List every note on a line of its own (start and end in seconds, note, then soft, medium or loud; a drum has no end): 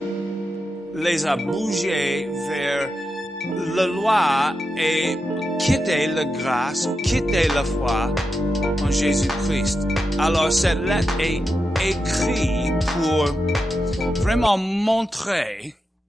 0.00 1.43 G3 medium
0.00 3.48 G3 medium
0.00 1.34 C4 medium
0.00 1.44 D4 medium
0.00 1.45 F4 medium
0.00 1.47 A#4 medium
0.00 3.48 A#4 medium
0.00 7.07 A5 medium
0.27 3.47 D4 medium
0.35 11.27 F4 medium
0.52 3.47 D5 medium
1.02 claves soft
1.39 claves medium
1.44 1.54 G3 medium
1.44 1.55 D4 medium
1.44 1.55 F4 medium
1.44 1.56 A#4 medium
1.65 3.22 G3 medium
1.65 3.23 D4 medium
1.70 3.24 F4 medium
1.70 3.26 A#4 medium
1.84 claves soft
2.06 claves soft
2.81 claves soft
3.41 5.01 F3 medium
3.41 claves medium
3.46 7.06 A3 medium
3.46 5.02 C4 medium
3.46 5.03 D#4 medium
3.52 5.05 A4 medium
3.62 7.06 D#4 medium
3.67 8.25 C5 medium
4.54 7.06 D#5 medium
4.60 claves soft
4.97 claves medium
5.02 5.12 F3 medium
5.02 5.13 C4 medium
5.02 5.13 D#4 medium
5.06 5.14 A4 medium
5.22 6.80 F3 medium
5.22 6.81 C4 medium
5.28 6.82 D#4 medium
5.28 6.84 A4 medium
5.42 claves soft
5.64 claves soft
6.39 claves soft
6.82 6.91 F3 medium
6.82 6.92 C4 medium
6.82 6.92 D#4 medium
6.86 6.93 A4 medium
6.99 8.59 G3 medium
6.99 claves medium
7.05 7.95 G1 loud
7.05 10.64 G3 medium
7.05 8.60 D4 medium
7.05 8.62 F4 medium
7.05 kick loud
7.10 8.63 A#4 medium
7.15 10.64 D4 medium
7.28 claves medium
7.43 kick loud
7.43 closed hi-hat medium
7.51 clap loud
7.66 closed hi-hat soft
7.88 10.64 D5 medium
7.88 closed hi-hat medium
7.95 8.62 G1 medium
8.18 kick loud
8.18 clap loud
8.33 closed hi-hat medium
8.39 10.64 A#4 medium
8.55 closed hi-hat soft
8.60 10.55 G1 medium
8.60 8.70 G3 medium
8.60 8.71 D4 medium
8.60 8.71 F4 medium
8.60 claves medium
8.64 8.72 A#4 loud
8.78 10.38 G3 medium
8.78 closed hi-hat medium
8.84 10.39 D4 medium
8.84 10.41 F4 medium
8.84 kick loud
8.89 10.42 A#4 medium
9.08 claves medium
9.23 kick loud
9.23 closed hi-hat medium
9.30 clap loud
9.45 closed hi-hat soft
9.67 kick medium
9.67 closed hi-hat medium
9.90 claves medium
9.97 kick loud
9.97 clap loud
9.97 claves medium
10.12 closed hi-hat medium
10.35 kick medium
10.35 closed hi-hat soft
10.40 10.49 G3 medium
10.40 10.50 D4 medium
10.40 10.50 F4 medium
10.40 10.51 A#4 loud
10.40 claves medium
10.57 10.64 C2 medium
10.57 12.17 F3 medium
10.57 closed hi-hat medium
10.62 11.48 F1 loud
10.62 14.46 F3 medium
10.62 12.18 C4 medium
10.62 12.19 D#4 medium
10.62 kick loud
10.68 12.21 A4 medium
10.74 14.46 C4 medium
10.87 claves medium
11.02 kick loud
11.02 closed hi-hat medium
11.09 clap loud
11.24 closed hi-hat soft
11.30 14.46 A4 medium
11.46 11.98 F2 loud
11.46 14.23 D#4 medium
11.46 14.22 D#5 medium
11.46 closed hi-hat medium
11.76 kick loud
11.76 clap loud
11.91 closed hi-hat medium
11.99 12.87 A1 medium
12.14 closed hi-hat soft
12.19 12.28 F3 medium
12.19 12.29 C4 medium
12.19 12.30 D#4 medium
12.19 12.30 A4 loud
12.19 claves medium
12.36 13.97 F3 medium
12.36 closed hi-hat medium
12.42 13.98 C4 medium
12.42 13.99 D#4 medium
12.42 kick loud
12.48 14.01 A4 medium
12.66 claves medium
12.81 kick loud
12.81 closed hi-hat medium
12.89 clap loud
13.04 closed hi-hat soft
13.11 13.57 F2 medium
13.26 kick medium
13.26 closed hi-hat medium
13.49 claves medium
13.55 14.13 F1 medium
13.55 kick loud
13.55 clap loud
13.55 claves medium
13.71 closed hi-hat medium
13.93 kick medium
13.93 closed hi-hat soft
13.98 14.07 F3 medium
13.98 14.08 C4 medium
13.98 14.09 D#4 medium
13.98 claves medium
14.02 14.10 A4 loud
14.15 14.22 F1 loud
14.15 14.46 A#2 medium
14.15 closed hi-hat medium
14.21 14.46 A#1 loud
14.21 14.46 A#3 medium
14.21 14.46 A4 medium
14.21 kick loud
14.26 14.46 D5 medium